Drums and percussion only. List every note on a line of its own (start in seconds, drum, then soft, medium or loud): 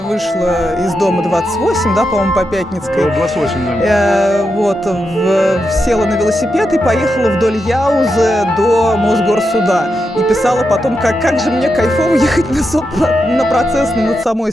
0.04 tabla tin medium
0.26 tabla na medium
0.47 tabla na medium
0.47 tabla ge medium
0.90 tabla te medium
1.00 tabla te medium
1.11 tabla ke medium
1.22 tabla te medium
1.32 tabla na medium
1.32 tabla ge medium
1.53 tabla ge medium
1.75 tabla na loud
1.75 tabla ge medium
2.18 tabla na medium
2.18 tabla ge medium
2.40 tabla te medium
2.50 tabla ge soft
2.60 tabla tin medium
2.60 tabla ge medium
2.81 tabla na medium
3.02 tabla na medium
3.02 tabla ge medium
3.23 tabla te medium
3.45 tabla na medium
3.45 tabla ge medium
3.66 tabla ge medium
3.87 tabla tin medium
3.87 tabla ge medium
4.08 tabla na medium
4.29 tabla te medium
4.51 tabla te medium
4.72 tabla te medium
4.83 tabla te medium
4.94 tabla ke medium
5.04 tabla te medium
5.14 tabla tin medium
5.35 tabla na medium
5.56 tabla na medium
5.56 tabla ge medium
5.98 tabla na medium
5.98 tabla ge medium
6.19 tabla ge medium
6.40 tabla te medium
6.50 tabla te medium
6.61 tabla ke medium
6.72 tabla te medium
6.81 tabla na loud
6.81 tabla ge loud
7.23 tabla na medium
7.23 tabla ge medium
7.44 tabla te medium
7.55 tabla ge medium
7.65 tabla tin medium
7.65 tabla ge medium
7.86 tabla na medium
8.07 tabla na medium
8.07 tabla ge medium
8.28 tabla ge medium
8.48 tabla na medium
8.48 tabla ge medium
8.70 tabla te medium
8.80 tabla ge medium
8.91 tabla tin medium
8.91 tabla ge medium
9.12 tabla na medium
9.22 tabla ke medium
9.32 tabla te medium
9.53 tabla te medium
9.73 tabla te medium
9.84 tabla te medium
9.94 tabla ke medium
10.05 tabla te medium
10.15 tabla tin medium
10.35 tabla na medium
10.56 tabla na medium
10.56 tabla ge medium
10.77 tabla te medium
10.87 tabla ge medium
10.97 tabla na medium
10.97 tabla ge medium
11.18 tabla ge medium
11.38 tabla na medium
11.38 tabla ge medium
11.58 tabla te medium
11.79 tabla na loud
11.79 tabla ge loud
12.20 tabla na medium
12.20 tabla ge medium
12.41 tabla te medium
12.51 tabla ge medium
12.61 tabla tin medium
12.61 tabla ge medium
12.82 tabla na medium
12.92 tabla ke medium
13.02 tabla na medium
13.02 tabla ge medium
13.23 tabla te medium
13.42 tabla na medium
13.42 tabla ge medium
13.63 tabla ge medium
13.84 tabla tin medium
13.84 tabla ge medium
14.04 tabla na medium
14.14 tabla ke medium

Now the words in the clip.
вышла из дома 28, да, по-моему, по Пятницкой. 28, да. Э, вот, в, села на велосипед и поехала вдоль Яузы до Мосгорсуда. И писала потом, как, как же мне кайфово ехать на, на процесс над самой